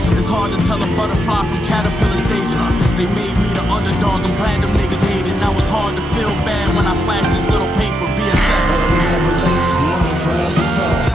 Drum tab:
CC |----------------|----------------|----------------|x---------------|
HH |x---x---x---x---|x---x---x---x---|x---x-----------|----x---x---x---|
SD |----o-------o---|----o-------o---|---oo-------o---|----oo------o---|
T1 |----------------|----------------|-------------o--|----------------|
T2 |----------------|----------------|--------------o-|----------------|
FT |----------------|----------------|---------------o|----------------|
BD |o-------o-------|o-------o-------|o-o-------------|o-------o-------|

CC |----------------|
HH |x---x---x---x---|
SD |----o-------o---|
T1 |----------------|
T2 |----------------|
FT |----------------|
BD |o-------o-------|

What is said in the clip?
It's hard to tell a butterfly from caterpillar stages. They made me the underdog. I'm glad them niggas hate it. Now it's hard to feel bad when I flash this little paper. Be a second. Early, never late, money forever tall.